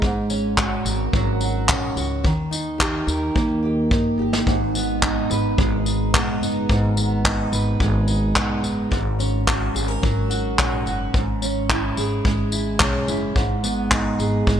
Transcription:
0.00 0.81 G#1 medium
0.00 2.25 G#2 medium
0.00 0.61 G#3 medium
0.00 0.61 G#4 medium
0.00 kick loud
0.30 1.69 C#4 medium
0.30 tambourine medium
0.58 1.41 F#4 medium
0.58 kick loud
0.58 clap medium
0.85 1.11 G#1 medium
0.85 3.07 A#4 medium
0.85 tambourine medium
1.13 1.65 G#1 loud
1.13 2.30 F#3 medium
1.13 kick loud
1.41 1.96 F#4 medium
1.41 tambourine medium
1.69 1.95 A#1 medium
1.69 2.31 C#4 medium
1.69 kick loud
1.69 clap loud
1.96 2.22 C#2 medium
1.96 2.30 F#4 medium
1.96 tambourine medium
2.24 3.04 D#2 loud
2.24 5.74 D#3 medium
2.24 kick loud
2.51 3.91 D#4 medium
2.51 tambourine medium
2.78 3.61 G4 medium
2.78 kick medium
2.78 clap loud
3.07 3.33 D#2 medium
3.07 4.52 A#4 medium
3.07 tambourine medium
3.35 3.87 D#2 loud
3.35 4.52 A#3 medium
3.35 kick loud
3.63 4.18 G4 medium
3.91 4.17 G2 medium
3.91 4.75 D#4 medium
3.91 kick loud
4.18 4.44 G1 medium
4.18 4.52 G4 medium
4.33 snare medium
4.47 5.26 G#1 loud
4.47 6.68 G#2 medium
4.47 kick loud
4.75 6.14 B3 medium
4.75 tambourine medium
5.02 5.84 D#4 medium
5.02 kick loud
5.02 clap loud
5.30 5.56 G#1 loud
5.30 7.51 B4 medium
5.30 tambourine medium
5.58 6.10 G#1 loud
5.58 7.80 G#3 medium
5.58 kick loud
5.85 6.41 D#4 medium
5.85 tambourine medium
6.14 6.39 A#1 medium
6.14 6.96 B3 medium
6.14 kick loud
6.14 clap loud
6.41 6.67 F#1 medium
6.41 7.24 D#4 medium
6.41 tambourine medium
6.69 7.49 G#1 loud
6.69 8.89 G#2 medium
6.69 kick loud
6.97 8.35 B3 medium
6.97 tambourine medium
7.25 8.06 D#4 medium
7.25 kick loud
7.25 clap loud
7.52 7.78 G#1 medium
7.52 8.97 B4 medium
7.52 tambourine medium
7.80 8.32 G#1 loud
7.80 9.50 G#3 medium
7.80 kick loud
8.08 8.62 D#4 medium
8.08 tambourine medium
8.36 8.97 B3 medium
8.36 kick loud
8.36 clap loud
8.63 8.89 F#1 medium
8.63 8.97 D#4 medium
8.63 tambourine medium
8.91 9.71 G#1 loud
8.91 11.14 G#2 medium
8.91 kick loud
9.19 10.58 C#4 medium
9.19 tambourine medium
9.47 10.29 F#4 medium
9.47 kick loud
9.47 clap loud
9.74 10.00 G#1 loud
9.74 9.88 G#4 medium
9.74 tambourine medium
9.88 11.19 A#4 medium
10.02 10.54 G#1 loud
10.02 11.19 F#3 medium
10.02 kick loud
10.30 10.85 F#4 medium
10.30 tambourine medium
10.58 10.84 A#1 medium
10.58 11.42 C#4 medium
10.58 kick loud
10.58 clap loud
10.86 11.12 F#1 medium
10.86 11.19 F#4 medium
10.86 tambourine medium
11.14 11.93 G#1 loud
11.14 13.34 G#2 medium
11.14 kick loud
11.42 12.80 C#4 medium
11.42 tambourine medium
11.70 12.51 E4 medium
11.70 kick loud
11.70 clap loud
11.97 12.23 G#1 medium
11.97 14.19 G#4 medium
11.97 tambourine medium
12.25 12.77 G#1 loud
12.25 14.47 G#3 medium
12.25 kick loud
12.52 13.07 E4 medium
12.52 tambourine medium
12.80 13.06 B1 medium
12.80 13.42 C#4 medium
12.80 kick loud
12.80 clap loud
13.08 13.34 F#1 medium
13.08 13.42 E4 medium
13.08 tambourine medium
13.36 14.15 G#1 medium
13.36 14.60 G#2 medium
13.36 kick loud
13.64 14.60 B3 medium
13.64 tambourine medium
13.91 14.60 D#4 medium
13.91 kick loud
13.91 clap loud
14.19 14.45 G#1 loud
14.19 14.60 G#4 medium
14.19 tambourine medium
14.47 14.60 G#1 loud
14.47 14.60 G#3 medium
14.47 kick loud

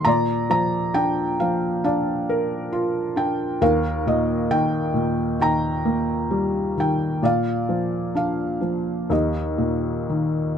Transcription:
0.05 3.57 A#2 medium
0.05 1.82 D5 medium
0.05 0.49 A#5 medium
0.50 1.39 F3 soft
0.50 0.93 A#5 medium
0.94 1.83 D4 soft
0.94 1.37 G5 medium
1.40 3.13 F3 soft
1.40 1.81 F5 medium
1.84 3.15 D4 medium
1.84 3.57 D5 soft
1.84 2.69 F5 medium
2.29 3.57 A#4 medium
2.73 3.58 F4 medium
3.16 3.59 D4 medium
3.16 3.58 G5 medium
3.61 7.19 D#2 medium
3.61 5.37 A#4 medium
3.61 4.07 F5 medium
4.06 4.92 A#2 soft
4.06 4.53 D#5 medium
4.51 5.38 D#3 soft
4.51 5.40 G5 medium
4.94 6.72 A#2 soft
5.39 6.76 D#3 medium
5.39 6.79 G5 medium
5.39 6.74 A#5 medium
5.85 7.18 A#3 medium
6.31 7.20 G3 medium
6.77 7.22 D#3 soft
6.77 7.26 G5 medium
7.22 9.06 A#2 medium
7.22 9.06 D5 medium
7.22 8.15 F5 medium
7.69 8.60 F3 soft
8.15 9.07 D4 soft
8.15 9.13 F5 medium
8.61 9.08 F3 soft
9.10 10.58 D#2 medium
9.10 10.58 G4 soft
9.10 10.58 D#5 medium
9.58 10.58 A#2 soft
10.10 10.58 D#3 soft

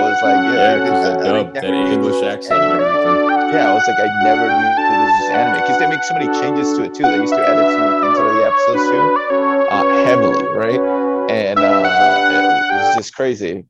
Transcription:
0.00 1.62 F#5 loud
0.24 0.55 C#4 medium
0.24 0.55 F#4 medium
0.24 0.55 A4 medium
0.66 1.38 C#4 medium
0.66 1.38 F#4 medium
0.66 1.38 A4 loud
1.66 2.27 C#4 medium
1.66 2.27 F#4 medium
1.66 2.27 B4 loud
2.50 2.81 D4 medium
2.50 2.81 F#4 medium
2.50 2.81 A4 medium
2.50 2.77 E5 medium
2.79 3.30 D5 medium
2.93 3.75 D4 medium
2.93 3.75 F#4 medium
2.93 3.75 A4 medium
3.28 3.37 G5 medium
3.36 4.20 F#5 loud
4.20 4.61 D4 medium
4.20 4.61 F#4 medium
4.20 4.61 A4 medium
4.20 4.50 F#5 loud
4.49 4.78 G5 loud
4.77 5.08 D4 medium
4.77 5.08 F#4 medium
4.77 5.08 A4 medium
4.77 5.35 A5 loud
5.19 5.91 D4 medium
5.19 5.91 F#4 medium
5.19 5.91 B4 medium
5.34 6.75 F#5 loud
6.18 6.80 D4 medium
6.18 6.80 F#4 medium
6.18 6.80 A4 loud
7.03 7.34 D4 medium
7.03 7.34 F#4 medium
7.03 7.34 B4 medium
7.03 7.16 F#5 loud
7.32 8.04 E5 loud
7.46 8.28 D4 medium
7.46 8.28 F#4 medium
7.46 8.28 B4 medium
8.03 8.18 D5 loud
8.17 8.75 C#5 loud
8.73 9.14 D4 medium
8.73 9.14 F#4 medium
8.73 9.14 B4 medium
8.73 9.17 B4 medium
9.16 9.29 D5 medium
9.30 9.60 C#4 medium
9.30 9.60 F#4 medium
9.30 9.60 A4 medium
9.30 11.24 C#5 loud
9.72 10.44 C#4 medium
9.72 10.44 F#4 medium
9.72 10.44 B4 medium
10.71 11.33 C#4 medium
10.71 11.33 F#4 medium
10.71 11.33 B4 loud
11.56 11.87 D4 medium
11.56 11.87 G4 medium
11.56 11.87 B4 medium
11.56 11.83 E5 loud
11.85 12.71 F#5 loud
11.99 12.50 D4 medium
11.99 12.50 G4 medium
11.99 12.50 B4 medium
12.69 12.90 D4 medium
12.69 12.90 G4 medium
12.69 12.90 A4 medium
12.69 12.97 G5 loud

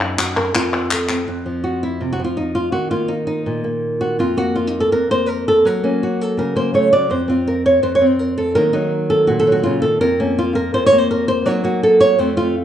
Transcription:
0.00 0.53 F#2 medium
0.00 0.37 D#4 loud
0.00 0.18 F4 medium
0.18 0.36 F#4 loud
0.18 clap medium
0.37 0.55 A#4 loud
0.37 clap soft
0.55 1.27 F2 medium
0.55 0.92 F4 medium
0.55 clap medium
0.73 clap soft
0.91 1.26 A4 medium
0.91 clap medium
1.09 1.83 C4 soft
1.09 clap medium
1.28 2.73 F2 medium
1.46 2.18 F3 medium
1.64 1.82 F#4 medium
1.83 2.01 E4 medium
2.00 2.19 C3 medium
2.00 2.12 F4 medium
2.13 2.24 F#4 loud
2.19 2.71 F3 medium
2.24 2.37 F4 medium
2.37 2.55 D#4 medium
2.55 2.72 F4 medium
2.72 4.19 D#3 medium
2.72 2.90 F#4 medium
2.91 3.64 A#3 medium
2.91 3.09 F4 medium
3.08 3.26 D#4 medium
3.27 3.64 D#4 medium
3.46 4.19 A#2 medium
3.64 4.37 A#3 medium
4.01 4.19 F#4 loud
4.19 4.91 F2 medium
4.19 4.38 F4 medium
4.37 5.10 A#3 medium
4.37 4.56 F#4 loud
4.56 4.68 F4 medium
4.67 4.80 D#4 medium
4.80 4.92 A4 medium
4.92 5.65 F2 medium
4.92 5.10 A#4 medium
5.11 5.83 A#3 medium
5.11 5.29 C5 loud
5.29 5.47 A#4 medium
5.48 5.66 A4 loud
5.65 6.91 F#3 medium
5.65 5.84 A#4 loud
5.84 6.55 A#3 medium
5.84 6.02 C#4 medium
6.03 6.21 F#4 medium
6.21 6.39 A4 loud
6.37 7.08 C#3 medium
6.37 6.56 A#4 medium
6.56 6.73 A#3 medium
6.56 6.74 C5 medium
6.74 6.92 A3 medium
6.74 6.92 C#5 medium
6.92 7.11 F#3 medium
6.92 7.11 D5 loud
7.10 7.81 F2 medium
7.10 7.29 C5 medium
7.28 8.00 C4 medium
7.28 7.47 F4 medium
7.48 7.65 A#4 medium
7.66 7.83 C#5 loud
7.83 8.56 F2 medium
7.83 7.95 C5 medium
7.95 8.07 C#5 loud
8.01 8.54 C4 medium
8.07 8.19 C5 medium
8.19 8.37 A#4 medium
8.38 8.56 A4 loud
8.55 9.65 D#3 medium
8.55 8.73 F#3 soft
8.55 10.19 A#3 medium
8.55 8.72 D#4 soft
8.55 8.74 A#4 loud
8.73 9.46 F#3 medium
8.73 8.92 D#4 loud
9.10 9.28 A4 loud
9.27 9.99 A#2 medium
9.27 9.40 F#4 medium
9.40 9.52 A4 loud
9.47 9.83 F#3 medium
9.52 9.65 F#4 medium
9.63 9.83 C#3 medium
9.63 9.81 F4 medium
9.82 10.01 D#3 medium
9.82 10.00 A4 loud
10.01 10.73 F2 medium
10.01 10.19 A#4 loud
10.20 10.91 A#3 medium
10.20 10.38 C#4 medium
10.39 10.55 F4 medium
10.55 10.73 A#4 loud
10.74 11.46 F2 medium
10.74 10.86 C5 loud
10.86 10.99 C#5 loud
10.92 11.44 A#3 medium
10.99 11.10 C5 loud
11.11 11.28 A#4 medium
11.28 11.46 C5 loud
11.46 12.16 F#3 medium
11.46 11.63 A#3 medium
11.46 12.17 D#4 medium
11.46 11.63 F#4 medium
11.46 11.64 C#5 loud
11.64 12.16 A#3 medium
11.64 11.82 F#4 medium
11.83 12.01 A4 loud
12.01 12.19 C#5 loud
12.19 12.64 F2 medium
12.19 12.35 A3 medium
12.19 12.64 C4 medium
12.19 12.37 C5 loud
12.37 12.64 A3 medium
12.37 12.55 F4 loud

